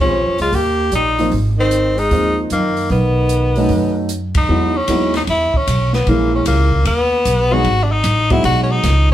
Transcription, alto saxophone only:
0.00 0.36 F3 medium
0.40 0.54 G#3 medium
0.53 0.92 A#3 medium
0.92 1.29 G3 medium
1.58 1.99 D#3 medium
1.97 2.37 G#3 medium
2.52 2.88 D#3 medium
2.91 4.05 D#3 medium

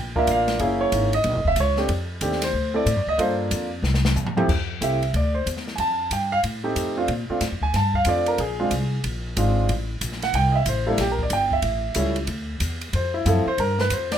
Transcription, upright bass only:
0.00 0.26 A#1 medium
0.27 0.59 A1 medium
0.60 0.91 F#1 medium
0.92 1.23 G#1 medium
1.24 1.35 A#1 medium
1.35 1.45 F#1 medium
1.45 1.56 E1 medium
1.56 1.88 C#2 medium
1.89 2.20 F2 medium
2.21 2.53 D#2 medium
2.54 2.85 D2 medium
2.86 2.96 A2 medium
2.96 3.06 F#2 medium
3.07 3.17 D2 medium
3.18 3.50 G2 medium
3.51 3.82 F2 medium
3.83 4.14 C2 medium
4.15 4.47 E2 medium
4.49 4.80 F2 medium
4.81 5.12 C2 medium
5.14 5.45 D2 medium
5.46 5.77 E2 medium
5.79 6.10 F2 medium
6.11 6.42 G2 medium
6.43 6.75 A2 medium
6.76 7.07 F2 medium
7.08 7.28 A#2 medium
7.30 muted upright bass stroke soft
7.41 7.53 A2 medium
7.52 7.62 F2 medium
7.62 7.72 D2 medium
7.74 8.05 G2 medium
8.05 8.37 F2 medium
8.38 8.70 A#1 medium
8.71 9.02 C2 medium
9.04 9.35 A#1 medium
9.37 9.68 G#1 medium
9.69 10.00 A1 medium
10.01 10.33 A#1 medium
10.33 10.65 C2 medium
10.66 10.97 A1 medium
10.98 11.30 A#1 medium
11.30 11.62 G1 medium
11.62 11.94 A1 medium
11.95 12.27 C#2 medium
12.27 12.59 D2 medium
12.60 12.92 E2 medium
12.93 13.25 F2 medium
13.25 13.45 F#2 medium
13.46 muted upright bass stroke soft
13.58 13.89 G2 medium
13.90 14.17 F2 medium

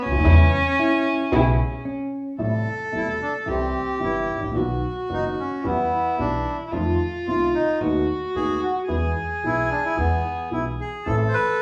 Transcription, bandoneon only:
2.96 3.08 E4 medium
3.22 3.34 D4 medium
3.49 3.99 C4 medium
4.03 4.41 E4 medium
5.13 5.25 D#4 medium
5.40 5.66 C#4 medium
5.66 6.16 B3 medium
6.20 6.57 D4 medium
7.27 7.52 F4 medium
7.55 7.79 D#4 medium
8.36 8.61 G#4 medium
8.63 8.75 F#4 medium
9.45 9.70 E4 medium
9.70 9.83 D4 medium
9.85 9.97 E4 medium
9.98 10.49 B3 medium
10.53 10.65 E4 medium
10.81 11.08 G#4 medium
11.07 11.16 A4 medium
11.28 11.35 C5 medium
11.34 11.62 B4 medium

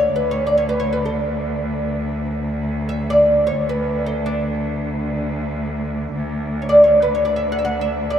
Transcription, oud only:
0.00 0.15 C#5 medium
0.16 0.32 B4 medium
0.31 0.45 C#5 medium
0.47 0.57 D5 medium
0.58 0.69 C#5 medium
0.69 0.80 B4 medium
0.80 0.92 C#5 medium
0.93 1.05 B4 medium
1.05 2.23 A4 medium
2.89 3.10 E5 medium
3.10 3.46 D5 medium
3.47 3.68 C#5 medium
3.69 4.06 B4 medium
4.06 4.28 A4 medium
4.26 5.39 D4 medium
6.62 6.66 C#5 medium
6.69 6.83 D5 medium
6.84 7.00 C#5 medium
7.02 7.14 B4 medium
7.15 7.25 C#5 medium
7.25 7.36 D5 medium
7.36 7.49 E5 medium
7.52 7.57 F#5 medium
7.59 7.63 E5 medium
7.65 7.79 F#5 medium
7.81 8.09 E5 medium
8.10 8.18 D5 medium

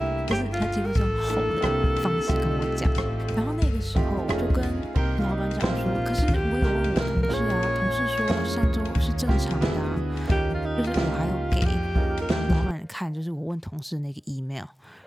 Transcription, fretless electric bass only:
0.00 0.26 C2 loud
0.29 0.92 G1 medium
0.96 1.48 A1 medium
1.53 muted fretless electric bass stroke soft
1.63 2.15 C2 medium
2.19 muted fretless electric bass stroke soft
2.29 2.93 C2 loud
2.96 3.59 A1 medium
3.63 4.15 G1 medium
4.18 muted fretless electric bass stroke medium
4.29 4.82 F1 loud
4.84 muted fretless electric bass stroke soft
4.96 5.59 C2 loud
5.62 6.15 A#1 medium
6.29 6.61 D#2 medium
6.62 6.94 C#2 medium
6.96 7.28 C2 medium
7.30 8.25 A#1 medium
8.30 8.93 F2 medium
8.95 9.31 D#2 medium
9.29 9.61 C#2 medium
9.62 9.94 E1 loud
9.96 10.27 D2 medium
10.30 10.93 D#2 loud
10.96 11.59 C#2 medium
11.62 12.26 F2 medium
12.29 12.61 D#2 medium
12.62 12.71 G1 medium

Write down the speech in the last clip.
就是他几乎是用吼的方式跟我讲。然后那个时候就跟老板讲说，可是我有问我同事啊，同事说三周是正常的啊。就是我还有给 老板看，就是我问同事那个 email。